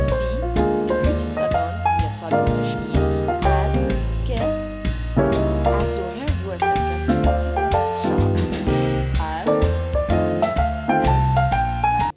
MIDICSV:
0, 0, Header, 1, 5, 480
1, 0, Start_track
1, 0, Key_signature, -2, "major"
1, 0, Tempo, 476569
1, 84, Time_signature, 3, 2, 24, 8
1, 12191, End_track
2, 0, Start_track
2, 0, Title_t, "Upright piano"
2, 0, Program_c, 0, 0
2, 118, Note_on_c, 0, 72, 76
2, 414, Note_off_c, 0, 72, 0
2, 425, Note_on_c, 0, 65, 58
2, 557, Note_off_c, 0, 65, 0
2, 559, Note_on_c, 0, 50, 61
2, 562, Note_on_c, 0, 56, 58
2, 565, Note_on_c, 0, 58, 59
2, 572, Note_on_c, 0, 65, 77
2, 595, Note_on_c, 0, 68, 64
2, 893, Note_off_c, 0, 68, 0
2, 909, Note_on_c, 0, 72, 85
2, 1052, Note_off_c, 0, 72, 0
2, 1067, Note_on_c, 0, 74, 58
2, 1300, Note_off_c, 0, 50, 0
2, 1302, Note_off_c, 0, 56, 0
2, 1303, Note_off_c, 0, 58, 0
2, 1307, Note_off_c, 0, 65, 0
2, 1369, Note_off_c, 0, 74, 0
2, 1377, Note_on_c, 0, 75, 83
2, 1526, Note_off_c, 0, 75, 0
2, 1554, Note_on_c, 0, 77, 78
2, 1853, Note_off_c, 0, 77, 0
2, 1868, Note_on_c, 0, 80, 91
2, 1957, Note_off_c, 0, 80, 0
2, 2322, Note_on_c, 0, 50, 62
2, 2325, Note_on_c, 0, 56, 59
2, 2328, Note_on_c, 0, 58, 59
2, 2330, Note_on_c, 0, 65, 66
2, 2343, Note_on_c, 0, 77, 80
2, 2350, Note_on_c, 0, 74, 65
2, 2352, Note_on_c, 0, 70, 63
2, 2932, Note_off_c, 0, 50, 0
2, 2934, Note_off_c, 0, 56, 0
2, 2935, Note_off_c, 0, 77, 0
2, 2936, Note_off_c, 0, 58, 0
2, 2937, Note_off_c, 0, 65, 0
2, 2938, Note_off_c, 0, 74, 0
2, 2939, Note_off_c, 0, 70, 0
2, 2956, Note_on_c, 0, 49, 54
2, 2963, Note_on_c, 0, 55, 46
2, 2964, Note_on_c, 0, 58, 51
2, 2969, Note_on_c, 0, 63, 59
2, 2989, Note_on_c, 0, 75, 71
2, 2993, Note_on_c, 0, 70, 60
2, 2994, Note_on_c, 0, 67, 56
2, 3251, Note_off_c, 0, 49, 0
2, 3255, Note_off_c, 0, 55, 0
2, 3256, Note_off_c, 0, 58, 0
2, 3258, Note_off_c, 0, 63, 0
2, 3291, Note_off_c, 0, 75, 0
2, 3293, Note_off_c, 0, 67, 0
2, 3293, Note_off_c, 0, 70, 0
2, 3306, Note_on_c, 0, 65, 59
2, 3307, Note_on_c, 0, 77, 75
2, 3452, Note_off_c, 0, 65, 0
2, 3452, Note_off_c, 0, 77, 0
2, 3476, Note_on_c, 0, 73, 63
2, 3477, Note_on_c, 0, 67, 65
2, 3477, Note_on_c, 0, 79, 83
2, 3479, Note_on_c, 0, 75, 58
2, 3761, Note_on_c, 0, 49, 58
2, 3764, Note_on_c, 0, 55, 60
2, 3769, Note_on_c, 0, 58, 48
2, 3770, Note_on_c, 0, 60, 65
2, 3908, Note_off_c, 0, 49, 0
2, 3910, Note_off_c, 0, 55, 0
2, 3910, Note_off_c, 0, 67, 0
2, 3910, Note_off_c, 0, 73, 0
2, 3910, Note_off_c, 0, 79, 0
2, 3912, Note_off_c, 0, 58, 0
2, 3912, Note_off_c, 0, 75, 0
2, 3913, Note_off_c, 0, 60, 0
2, 4435, Note_on_c, 0, 75, 76
2, 4441, Note_on_c, 0, 63, 66
2, 5183, Note_off_c, 0, 75, 0
2, 5186, Note_off_c, 0, 63, 0
2, 5200, Note_on_c, 0, 49, 72
2, 5208, Note_on_c, 0, 55, 65
2, 5209, Note_on_c, 0, 58, 66
2, 5212, Note_on_c, 0, 64, 82
2, 5226, Note_on_c, 0, 73, 90
2, 5228, Note_on_c, 0, 67, 65
2, 5229, Note_on_c, 0, 61, 65
2, 5232, Note_on_c, 0, 70, 70
2, 5372, Note_off_c, 0, 73, 0
2, 5373, Note_off_c, 0, 67, 0
2, 5374, Note_off_c, 0, 61, 0
2, 5375, Note_off_c, 0, 70, 0
2, 5388, Note_on_c, 0, 75, 63
2, 5399, Note_on_c, 0, 63, 57
2, 5691, Note_off_c, 0, 75, 0
2, 5696, Note_off_c, 0, 63, 0
2, 5699, Note_on_c, 0, 77, 79
2, 5700, Note_on_c, 0, 70, 67
2, 5700, Note_on_c, 0, 74, 67
2, 5702, Note_on_c, 0, 65, 67
2, 5812, Note_off_c, 0, 49, 0
2, 5816, Note_off_c, 0, 55, 0
2, 5817, Note_off_c, 0, 58, 0
2, 5818, Note_off_c, 0, 64, 0
2, 6141, Note_off_c, 0, 77, 0
2, 6142, Note_off_c, 0, 70, 0
2, 6142, Note_off_c, 0, 74, 0
2, 6143, Note_off_c, 0, 65, 0
2, 6666, Note_on_c, 0, 67, 75
2, 6666, Note_on_c, 0, 79, 95
2, 7130, Note_on_c, 0, 50, 81
2, 7134, Note_on_c, 0, 57, 74
2, 7136, Note_on_c, 0, 60, 65
2, 7141, Note_on_c, 0, 65, 87
2, 7256, Note_off_c, 0, 67, 0
2, 7256, Note_off_c, 0, 79, 0
2, 7272, Note_off_c, 0, 50, 0
2, 7274, Note_off_c, 0, 57, 0
2, 7276, Note_off_c, 0, 60, 0
2, 7278, Note_off_c, 0, 65, 0
2, 7314, Note_on_c, 0, 74, 58
2, 7318, Note_on_c, 0, 65, 54
2, 7318, Note_on_c, 0, 77, 74
2, 7321, Note_on_c, 0, 72, 57
2, 7613, Note_off_c, 0, 74, 0
2, 7615, Note_off_c, 0, 65, 0
2, 7615, Note_off_c, 0, 77, 0
2, 7617, Note_off_c, 0, 72, 0
2, 7618, Note_on_c, 0, 79, 83
2, 7627, Note_on_c, 0, 67, 67
2, 7768, Note_off_c, 0, 79, 0
2, 7772, Note_off_c, 0, 67, 0
2, 7790, Note_on_c, 0, 74, 63
2, 7792, Note_on_c, 0, 69, 60
2, 7793, Note_on_c, 0, 77, 64
2, 7793, Note_on_c, 0, 81, 72
2, 8093, Note_on_c, 0, 51, 68
2, 8099, Note_on_c, 0, 55, 65
2, 8102, Note_on_c, 0, 65, 75
2, 8103, Note_on_c, 0, 59, 61
2, 8226, Note_off_c, 0, 74, 0
2, 8227, Note_off_c, 0, 69, 0
2, 8227, Note_off_c, 0, 77, 0
2, 8227, Note_off_c, 0, 81, 0
2, 8698, Note_off_c, 0, 51, 0
2, 8701, Note_off_c, 0, 55, 0
2, 8702, Note_off_c, 0, 65, 0
2, 8703, Note_off_c, 0, 59, 0
2, 8726, Note_on_c, 0, 51, 66
2, 8728, Note_on_c, 0, 58, 59
2, 8733, Note_on_c, 0, 60, 53
2, 8740, Note_on_c, 0, 67, 73
2, 9016, Note_off_c, 0, 51, 0
2, 9017, Note_off_c, 0, 58, 0
2, 9019, Note_off_c, 0, 60, 0
2, 9023, Note_off_c, 0, 67, 0
2, 9524, Note_on_c, 0, 51, 68
2, 9526, Note_on_c, 0, 58, 64
2, 9531, Note_on_c, 0, 60, 65
2, 9536, Note_on_c, 0, 69, 77
2, 9545, Note_on_c, 0, 74, 87
2, 9669, Note_off_c, 0, 51, 0
2, 9670, Note_off_c, 0, 58, 0
2, 9672, Note_off_c, 0, 60, 0
2, 9674, Note_off_c, 0, 69, 0
2, 9691, Note_off_c, 0, 74, 0
2, 9707, Note_on_c, 0, 72, 62
2, 10009, Note_off_c, 0, 72, 0
2, 10020, Note_on_c, 0, 74, 78
2, 10167, Note_off_c, 0, 74, 0
2, 10167, Note_on_c, 0, 51, 63
2, 10169, Note_on_c, 0, 57, 57
2, 10171, Note_on_c, 0, 65, 76
2, 10172, Note_on_c, 0, 60, 52
2, 10195, Note_on_c, 0, 75, 74
2, 10456, Note_off_c, 0, 51, 0
2, 10457, Note_off_c, 0, 57, 0
2, 10458, Note_off_c, 0, 60, 0
2, 10458, Note_off_c, 0, 65, 0
2, 10493, Note_off_c, 0, 75, 0
2, 10499, Note_on_c, 0, 76, 88
2, 10647, Note_off_c, 0, 76, 0
2, 10660, Note_on_c, 0, 77, 82
2, 10957, Note_on_c, 0, 51, 73
2, 10962, Note_on_c, 0, 57, 72
2, 10963, Note_on_c, 0, 60, 70
2, 10965, Note_off_c, 0, 77, 0
2, 10969, Note_on_c, 0, 65, 77
2, 10971, Note_on_c, 0, 79, 101
2, 11104, Note_off_c, 0, 51, 0
2, 11107, Note_off_c, 0, 57, 0
2, 11108, Note_off_c, 0, 60, 0
2, 11111, Note_off_c, 0, 65, 0
2, 11123, Note_off_c, 0, 79, 0
2, 11154, Note_on_c, 0, 81, 88
2, 11448, Note_on_c, 0, 77, 90
2, 11451, Note_off_c, 0, 81, 0
2, 11601, Note_off_c, 0, 77, 0
2, 11606, Note_on_c, 0, 79, 89
2, 11917, Note_off_c, 0, 79, 0
2, 11920, Note_on_c, 0, 80, 90
2, 12077, Note_off_c, 0, 80, 0
2, 12095, Note_on_c, 0, 82, 75
2, 12191, Note_off_c, 0, 82, 0
2, 12191, End_track
3, 0, Start_track
3, 0, Title_t, "Upright bass"
3, 0, Program_c, 1, 32
3, 78, Note_on_c, 1, 34, 80
3, 547, Note_off_c, 1, 34, 0
3, 561, Note_on_c, 1, 38, 93
3, 1029, Note_off_c, 1, 38, 0
3, 1039, Note_on_c, 1, 39, 88
3, 1508, Note_off_c, 1, 39, 0
3, 1520, Note_on_c, 1, 41, 74
3, 1989, Note_off_c, 1, 41, 0
3, 2000, Note_on_c, 1, 44, 77
3, 2470, Note_off_c, 1, 44, 0
3, 2481, Note_on_c, 1, 46, 89
3, 2783, Note_off_c, 1, 46, 0
3, 2958, Note_on_c, 1, 39, 72
3, 3429, Note_off_c, 1, 39, 0
3, 3443, Note_on_c, 1, 37, 84
3, 3912, Note_off_c, 1, 37, 0
3, 3922, Note_on_c, 1, 33, 85
3, 4391, Note_off_c, 1, 33, 0
3, 4399, Note_on_c, 1, 31, 78
3, 4869, Note_off_c, 1, 31, 0
3, 4882, Note_on_c, 1, 34, 84
3, 5351, Note_off_c, 1, 34, 0
3, 5356, Note_on_c, 1, 37, 91
3, 5828, Note_off_c, 1, 37, 0
3, 5840, Note_on_c, 1, 38, 74
3, 6310, Note_off_c, 1, 38, 0
3, 6319, Note_on_c, 1, 41, 87
3, 6789, Note_off_c, 1, 41, 0
3, 6803, Note_on_c, 1, 39, 90
3, 7271, Note_off_c, 1, 39, 0
3, 7281, Note_on_c, 1, 38, 84
3, 7750, Note_off_c, 1, 38, 0
3, 7764, Note_on_c, 1, 41, 83
3, 8231, Note_off_c, 1, 41, 0
3, 8236, Note_on_c, 1, 43, 85
3, 8402, Note_off_c, 1, 43, 0
3, 8402, Note_on_c, 1, 41, 53
3, 8552, Note_off_c, 1, 41, 0
3, 8558, Note_on_c, 1, 39, 62
3, 8711, Note_off_c, 1, 39, 0
3, 8727, Note_on_c, 1, 36, 77
3, 9193, Note_off_c, 1, 36, 0
3, 9204, Note_on_c, 1, 38, 76
3, 9671, Note_off_c, 1, 38, 0
3, 9683, Note_on_c, 1, 40, 86
3, 10150, Note_off_c, 1, 40, 0
3, 10157, Note_on_c, 1, 41, 84
3, 10627, Note_off_c, 1, 41, 0
3, 10637, Note_on_c, 1, 38, 90
3, 11106, Note_off_c, 1, 38, 0
3, 11117, Note_on_c, 1, 36, 94
3, 11586, Note_off_c, 1, 36, 0
3, 11596, Note_on_c, 1, 34, 84
3, 12065, Note_off_c, 1, 34, 0
3, 12078, Note_on_c, 1, 41, 82
3, 12191, Note_off_c, 1, 41, 0
3, 12191, End_track
4, 0, Start_track
4, 0, Title_t, "Muted upright bass strokes"
4, 2796, Note_on_c, 9, 29, 40
4, 2897, Note_off_c, 9, 29, 0
4, 12191, End_track
5, 0, Start_track
5, 0, Title_t, "Drums"
5, 80, Note_on_c, 9, 51, 57
5, 82, Note_on_c, 9, 36, 22
5, 181, Note_off_c, 9, 51, 0
5, 183, Note_off_c, 9, 36, 0
5, 564, Note_on_c, 9, 36, 23
5, 565, Note_on_c, 9, 44, 53
5, 565, Note_on_c, 9, 51, 56
5, 665, Note_off_c, 9, 36, 0
5, 665, Note_off_c, 9, 44, 0
5, 665, Note_off_c, 9, 51, 0
5, 891, Note_on_c, 9, 51, 41
5, 992, Note_off_c, 9, 51, 0
5, 1045, Note_on_c, 9, 36, 17
5, 1046, Note_on_c, 9, 51, 59
5, 1145, Note_off_c, 9, 36, 0
5, 1147, Note_off_c, 9, 51, 0
5, 1523, Note_on_c, 9, 51, 50
5, 1524, Note_on_c, 9, 36, 23
5, 1624, Note_off_c, 9, 51, 0
5, 1625, Note_off_c, 9, 36, 0
5, 2003, Note_on_c, 9, 36, 22
5, 2003, Note_on_c, 9, 44, 46
5, 2003, Note_on_c, 9, 51, 60
5, 2104, Note_off_c, 9, 36, 0
5, 2104, Note_off_c, 9, 44, 0
5, 2104, Note_off_c, 9, 51, 0
5, 2323, Note_on_c, 9, 51, 37
5, 2424, Note_off_c, 9, 51, 0
5, 2483, Note_on_c, 9, 36, 19
5, 2484, Note_on_c, 9, 51, 58
5, 2584, Note_off_c, 9, 36, 0
5, 2585, Note_off_c, 9, 51, 0
5, 2964, Note_on_c, 9, 51, 61
5, 2965, Note_on_c, 9, 36, 24
5, 3064, Note_off_c, 9, 51, 0
5, 3066, Note_off_c, 9, 36, 0
5, 3443, Note_on_c, 9, 44, 57
5, 3443, Note_on_c, 9, 51, 65
5, 3446, Note_on_c, 9, 36, 18
5, 3544, Note_off_c, 9, 44, 0
5, 3544, Note_off_c, 9, 51, 0
5, 3547, Note_off_c, 9, 36, 0
5, 3766, Note_on_c, 9, 51, 42
5, 3867, Note_off_c, 9, 51, 0
5, 3925, Note_on_c, 9, 36, 19
5, 3925, Note_on_c, 9, 51, 67
5, 4026, Note_off_c, 9, 36, 0
5, 4026, Note_off_c, 9, 51, 0
5, 4399, Note_on_c, 9, 51, 53
5, 4404, Note_on_c, 9, 36, 20
5, 4499, Note_off_c, 9, 51, 0
5, 4504, Note_off_c, 9, 36, 0
5, 4880, Note_on_c, 9, 51, 63
5, 4884, Note_on_c, 9, 36, 20
5, 4981, Note_off_c, 9, 51, 0
5, 4985, Note_off_c, 9, 36, 0
5, 5359, Note_on_c, 9, 44, 61
5, 5359, Note_on_c, 9, 51, 66
5, 5363, Note_on_c, 9, 36, 24
5, 5459, Note_off_c, 9, 44, 0
5, 5459, Note_off_c, 9, 51, 0
5, 5463, Note_off_c, 9, 36, 0
5, 5684, Note_on_c, 9, 51, 44
5, 5785, Note_off_c, 9, 51, 0
5, 5840, Note_on_c, 9, 51, 52
5, 5842, Note_on_c, 9, 36, 22
5, 5941, Note_off_c, 9, 51, 0
5, 5943, Note_off_c, 9, 36, 0
5, 6318, Note_on_c, 9, 44, 54
5, 6318, Note_on_c, 9, 51, 61
5, 6324, Note_on_c, 9, 36, 24
5, 6419, Note_off_c, 9, 44, 0
5, 6419, Note_off_c, 9, 51, 0
5, 6425, Note_off_c, 9, 36, 0
5, 6643, Note_on_c, 9, 51, 45
5, 6743, Note_off_c, 9, 51, 0
5, 6804, Note_on_c, 9, 36, 27
5, 6804, Note_on_c, 9, 51, 64
5, 6905, Note_off_c, 9, 36, 0
5, 6905, Note_off_c, 9, 51, 0
5, 7128, Note_on_c, 9, 38, 43
5, 7228, Note_off_c, 9, 38, 0
5, 7287, Note_on_c, 9, 36, 21
5, 7289, Note_on_c, 9, 51, 55
5, 7388, Note_off_c, 9, 36, 0
5, 7390, Note_off_c, 9, 51, 0
5, 7767, Note_on_c, 9, 36, 19
5, 7768, Note_on_c, 9, 44, 46
5, 7768, Note_on_c, 9, 51, 68
5, 7868, Note_off_c, 9, 36, 0
5, 7869, Note_off_c, 9, 44, 0
5, 7869, Note_off_c, 9, 51, 0
5, 8091, Note_on_c, 9, 51, 44
5, 8192, Note_off_c, 9, 51, 0
5, 8252, Note_on_c, 9, 44, 50
5, 8353, Note_off_c, 9, 44, 0
5, 8415, Note_on_c, 9, 38, 54
5, 8515, Note_off_c, 9, 38, 0
5, 8577, Note_on_c, 9, 38, 78
5, 8677, Note_off_c, 9, 38, 0
5, 8729, Note_on_c, 9, 36, 69
5, 8736, Note_on_c, 9, 49, 67
5, 8830, Note_off_c, 9, 36, 0
5, 8837, Note_off_c, 9, 49, 0
5, 9208, Note_on_c, 9, 36, 18
5, 9211, Note_on_c, 9, 44, 61
5, 9211, Note_on_c, 9, 51, 64
5, 9308, Note_off_c, 9, 36, 0
5, 9312, Note_off_c, 9, 44, 0
5, 9312, Note_off_c, 9, 51, 0
5, 9532, Note_on_c, 9, 51, 47
5, 9632, Note_off_c, 9, 51, 0
5, 9684, Note_on_c, 9, 51, 65
5, 9685, Note_on_c, 9, 36, 23
5, 9685, Note_on_c, 9, 38, 34
5, 9785, Note_off_c, 9, 36, 0
5, 9785, Note_off_c, 9, 51, 0
5, 9786, Note_off_c, 9, 38, 0
5, 10006, Note_on_c, 9, 36, 58
5, 10107, Note_off_c, 9, 36, 0
5, 10164, Note_on_c, 9, 36, 20
5, 10169, Note_on_c, 9, 51, 61
5, 10265, Note_off_c, 9, 36, 0
5, 10270, Note_off_c, 9, 51, 0
5, 10487, Note_on_c, 9, 38, 50
5, 10588, Note_off_c, 9, 38, 0
5, 10641, Note_on_c, 9, 36, 21
5, 10642, Note_on_c, 9, 51, 55
5, 10742, Note_off_c, 9, 36, 0
5, 10743, Note_off_c, 9, 51, 0
5, 11121, Note_on_c, 9, 36, 20
5, 11123, Note_on_c, 9, 44, 62
5, 11123, Note_on_c, 9, 51, 66
5, 11221, Note_off_c, 9, 36, 0
5, 11224, Note_off_c, 9, 44, 0
5, 11224, Note_off_c, 9, 51, 0
5, 11444, Note_on_c, 9, 51, 47
5, 11545, Note_off_c, 9, 51, 0
5, 11599, Note_on_c, 9, 36, 20
5, 11602, Note_on_c, 9, 51, 54
5, 11700, Note_off_c, 9, 36, 0
5, 11703, Note_off_c, 9, 51, 0
5, 12081, Note_on_c, 9, 36, 23
5, 12084, Note_on_c, 9, 44, 46
5, 12084, Note_on_c, 9, 51, 66
5, 12181, Note_off_c, 9, 36, 0
5, 12185, Note_off_c, 9, 44, 0
5, 12185, Note_off_c, 9, 51, 0
5, 12191, End_track
0, 0, End_of_file